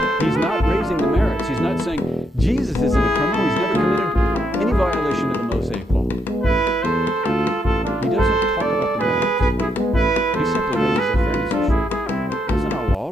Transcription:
Already playing: A4 C5
0.03 davul high
0.13 davul high
0.20 D2 F4 A4, davul high
0.35 G#4 B4
0.42 davul high
0.49 F4 A4
0.60 A1 F4 A4, davul low
0.72 davul high
0.81 D4 F4
0.98 A3 E4 F4 G#4, davul high
1.16 A1 E4 A4, davul low
1.40 davul high
1.57 E2, davul high
1.80 davul high
1.90 davul high
1.98 E1, davul high
2.38 B1, davul low
2.48 davul high
2.58 davul high
2.75 G#3 B3, davul high
2.92 A1 E4 G#4, davul low
3.16 davul high
3.33 C2 E4 A4, davul high
3.57 davul high
3.66 davul high
3.73 D2 F4 G#4, davul high
3.98 davul high
4.13 A1 F4 G#4, davul low
4.26 davul high
4.35 C4 E4, davul high
4.52 F3 D4 F4, davul high
4.69 A1 E4 G#4, davul low
4.83 davul high
4.93 davul high
5.03 davul high
5.10 F1, davul high
5.22 davul high
5.34 davul high
5.43 davul high
5.50 E1, davul high, davul low
5.63 davul high
5.74 davul high
5.82 davul high
5.90 B1, davul low
6.10 davul high
6.18 davul high
6.27 G#3 B3, davul high
6.43 A1 E4 B4, davul low
6.67 davul high
6.82 E2 A4 C5, davul high
7.07 davul high
7.16 davul high
7.24 D2 F4 A4, davul high
7.47 davul high
7.63 A1 F4 A4, davul low
7.77 davul high
7.84 D4 F4, davul high
8.02 A3 F4, davul high
8.18 A1 A4 C5, davul low
8.42 davul high
8.58 F1 A4 D5, davul high
8.82 davul high
8.91 davul high
8.98 E1 G#4 B4, davul high
9.22 davul high
9.39 B1 G#4 B4, davul low
9.50 davul high
9.58 E4 G#4, davul high
9.76 G#3 B3, davul high
9.93 A1 E4 B4, davul low
10.16 davul high
10.34 E2 A4 C5, davul high
10.55 davul high
10.64 davul high
10.73 D2 F4 A4, davul high
10.96 G#4 B4, davul high
11.14 A1 F4 B4, davul low
11.24 davul high
11.34 davul high
11.50 F3 D4 F4 A4, davul high
11.68 A1 E4 G#4, davul low
11.89 E4 G#4, davul high
12.07 C2 C4 E4, davul high
12.28 A4 C5, davul high
12.48 D2 F4 A4, davul high, davul low
12.60 davul high
12.71 davul high
12.87 A1, davul low

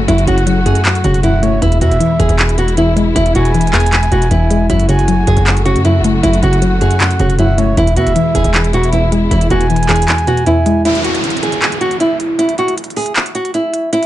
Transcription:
Already playing: C#3 F#3 A3 F#4
0.08 F#1 F#2 E4, closed hi-hat
0.18 closed hi-hat
0.27 F#1 C#3 F#4 F#5, closed hi-hat
0.38 closed hi-hat
0.47 F#3, closed hi-hat
0.66 F#2 G#4, closed hi-hat
0.75 closed hi-hat
0.85 F#2, clap, closed hi-hat
0.95 closed hi-hat
1.04 E1 C#3 F#4, closed hi-hat
1.14 closed hi-hat
1.23 F#2 E4 F#5, closed hi-hat
1.43 A3 C#5, closed hi-hat
1.62 E1 E2 B2 E3 G#3 E4, closed hi-hat
1.72 closed hi-hat
1.81 E2 B2 F#4 E5, closed hi-hat
1.91 E1, closed hi-hat
2.00 E3, closed hi-hat
2.19 E1 E2 G#4, closed hi-hat
2.29 E1, closed hi-hat
2.39 E2, clap, closed hi-hat
2.49 closed hi-hat
2.58 B2 F#4, closed hi-hat
2.68 closed hi-hat
2.77 E2 E4, closed hi-hat
2.96 G#3, closed hi-hat
3.16 E1 E2 E4, closed hi-hat
3.26 closed hi-hat
3.35 E1 B2 F#4 G#5, closed hi-hat
3.45 closed hi-hat
3.54 E3, closed hi-hat
3.61 closed hi-hat
3.67 closed hi-hat
3.73 E2 G#4, clap, closed hi-hat, open hi-hat
3.80 closed hi-hat
3.86 closed hi-hat
3.92 E2, clap, closed hi-hat
4.03 closed hi-hat
4.12 E1 B2 F#4, closed hi-hat
4.22 closed hi-hat
4.31 E1 E2 E4, closed hi-hat
4.50 G#3, closed hi-hat
4.70 F#1 F#2 C#3 F#3 A3 E4 F#4, closed hi-hat
4.80 closed hi-hat
4.89 C#3 F#4 G#5, closed hi-hat
4.99 closed hi-hat
5.08 F#3, closed hi-hat
5.27 F#1 F#2 G#4, closed hi-hat
5.37 F#1, closed hi-hat
5.46 F#2, clap, closed hi-hat
5.57 closed hi-hat
5.65 C#3 F#4, closed hi-hat
5.76 F#2, closed hi-hat
5.85 F#2 E4, closed hi-hat
6.00 F#1
6.04 A3, closed hi-hat
6.23 F#1 F#2 E4, closed hi-hat
6.33 closed hi-hat
6.43 F#1 C#3 F#4 F#5, closed hi-hat
6.53 closed hi-hat
6.62 F#3, closed hi-hat
6.81 F#2 G#4, closed hi-hat
6.91 closed hi-hat
7.00 F#2, clap, closed hi-hat
7.11 closed hi-hat
7.20 E1 C#3 F#4, closed hi-hat
7.30 closed hi-hat
7.39 F#2 E4 F#5, closed hi-hat
7.58 A3 C#5, closed hi-hat
7.77 E1 E2 B2 E3 G#3 E4, closed hi-hat
7.87 closed hi-hat
7.96 E2 B2 F#4 E5, closed hi-hat
8.06 E1, closed hi-hat
8.16 E3, closed hi-hat
8.35 E1 E2 G#4, closed hi-hat
8.44 E1, closed hi-hat
8.54 E2, clap, closed hi-hat
8.64 closed hi-hat
8.73 B2 F#4, closed hi-hat
8.83 closed hi-hat
8.93 E2 E4, closed hi-hat
9.12 G#3, closed hi-hat
9.31 E1 E2 E4, closed hi-hat
9.41 closed hi-hat
9.50 E1 B2 F#4 G#5, closed hi-hat
9.61 closed hi-hat
9.70 E3, closed hi-hat
9.76 closed hi-hat
9.83 closed hi-hat
9.89 E2 G#4, clap, closed hi-hat, open hi-hat
9.96 closed hi-hat
10.02 closed hi-hat
10.08 E2, clap, closed hi-hat
10.18 closed hi-hat
10.27 B2 F#4, closed hi-hat
10.37 closed hi-hat
10.46 E2 E4, closed hi-hat
10.66 G#3, closed hi-hat
10.85 E4, closed hi-hat, downlifter
10.95 closed hi-hat
11.04 F#4, closed hi-hat
11.15 closed hi-hat
11.24 closed hi-hat
11.30 closed hi-hat
11.37 closed hi-hat
11.43 G#4, closed hi-hat
11.52 closed hi-hat
11.62 clap, closed hi-hat
11.72 closed hi-hat
11.81 F#4, closed hi-hat
11.91 closed hi-hat
12.00 E4, closed hi-hat
12.20 closed hi-hat
12.39 E4, closed hi-hat
12.49 closed hi-hat
12.58 F#4, closed hi-hat
12.68 closed hi-hat
12.78 closed hi-hat
12.84 closed hi-hat
12.90 closed hi-hat
12.96 G#4, open hi-hat
13.06 closed hi-hat
13.16 clap, closed hi-hat
13.26 closed hi-hat
13.35 F#4, closed hi-hat
13.45 closed hi-hat
13.54 E4, closed hi-hat
13.74 closed hi-hat
13.93 E4, closed hi-hat

